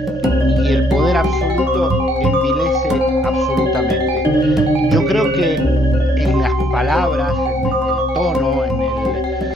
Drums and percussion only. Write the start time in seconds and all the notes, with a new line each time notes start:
0.07 kendang high
0.24 kendang high, kendang low
0.40 kendang slap
0.56 kendang slap, kendang low
0.91 kendang slap, kendang high
1.24 kendang high
1.41 kendang slap
1.74 kendang slap
1.90 kendang slap, kendang low
2.24 kendang slap, kendang low
2.41 kendang slap
2.74 kendang slap
2.90 kendang high, kendang low
3.07 kendang slap
3.24 kendang slap, kendang low
3.57 kendang slap, kendang high
3.90 kendang high
4.07 kendang slap
4.41 kendang slap
4.57 kendang slap, kendang high, kendang low
4.91 kendang slap, kendang high, kendang low
5.08 kendang slap
5.24 kendang high
5.41 kendang slap
5.57 kendang high, kendang low
5.74 kendang slap
5.91 kendang slap, kendang low
6.25 kendang slap, kendang high
6.60 kendang high
6.77 kendang slap
7.11 kendang slap
7.28 kendang slap, kendang low
7.63 kendang slap, kendang low
7.81 kendang slap
8.18 kendang slap
8.35 kendang high, kendang low
8.53 kendang slap
8.70 kendang slap, kendang low
9.05 kendang slap, kendang high
9.41 kendang slap, kendang high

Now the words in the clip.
y el poder absoluto envilece absolutamente. Yo creo que en las palabras, en, el tono, en el